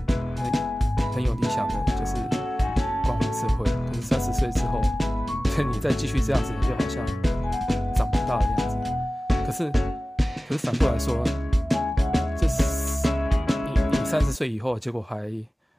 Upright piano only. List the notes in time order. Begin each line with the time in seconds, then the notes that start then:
0.08 G#3 B3 E4 B4
0.53 G#3 B3 E4 B4
0.97 G#3 B3 E4 B4
1.43 G#3 B3 E4 B4
1.88 A3 C#4 F#4 C#5
2.32 A3 C#4 F#4 C#5
2.77 A3 C#4 F#4 C#5
3.20 A3 C#4 F#4 C#5
3.64 G#3 B3 E4 B4
4.11 G#3 B3 E4 B4
4.55 G#3 B3 E4 B4
5.00 G#3 B3 E4 B4
5.45 A3 C#4 F#4 C#5
5.89 A3 C#4 F#4 C#5
6.34 A3 C#4 F#4 C#5
6.78 A3 C#4 F#4 C#5
7.24 G#3 B3 E4 B4
7.68 G#3 B3 E4 B4
8.13 G#3 B3 E4 B4
8.58 G#3 B3 E4 B4
9.30 A3 C#4 F#4 C#5
9.75 A3 C#4 F#4 C#5
10.80 G#3 C#4 E4 C#5
11.25 G#3 C#4 E4 C#5
11.70 G#3 C#4 E4 C#5
11.97 G#3 C#4 E4 C#5
12.13 G#3 C#4 E4 C#5
12.59 G#3 C#4 E4 C#5
13.04 G#3 C#4 E4 C#5
13.47 G#3 C#4 E4 C#5
13.76 G#3 C#4 E4 C#5
13.92 G#3 C#4 E4 C#5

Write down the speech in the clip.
很。很有理想的就是关怀社会，可是三十岁之后，你再继续这样子，就好像很长不大的样子。可是，可是反过来说，这是你你三十岁以后，结果还